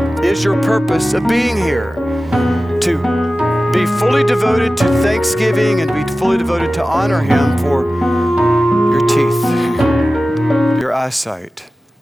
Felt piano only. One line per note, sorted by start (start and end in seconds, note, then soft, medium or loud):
0.17 0.36 A#4 medium
0.53 0.72 C#4 medium
0.89 1.08 F#4 medium
1.25 1.44 A#3 medium
1.61 1.80 A#4 medium
1.97 2.16 C#4 medium
2.32 2.51 B3 medium
2.69 2.88 G#4 medium
3.04 3.23 B3 medium
3.39 3.58 D#4 medium
3.75 3.94 G#3 medium
4.10 4.29 G#4 medium
4.46 4.65 B3 medium
4.80 5.00 C#4 medium
5.17 5.36 A#4 medium
5.53 5.72 C#4 medium
5.89 6.08 F#4 medium
6.24 6.43 A#3 medium
6.59 6.79 A#4 medium
6.94 7.14 C#4 medium
7.30 7.49 B3 medium
7.66 7.85 G#4 medium
8.01 8.21 B3 medium
8.37 8.56 D#4 medium
8.71 8.91 G#3 medium
9.07 9.27 G#4 medium
9.43 9.63 B3 medium
9.79 9.98 C#4 medium
10.15 10.34 A#4 medium
10.50 10.70 C#4 medium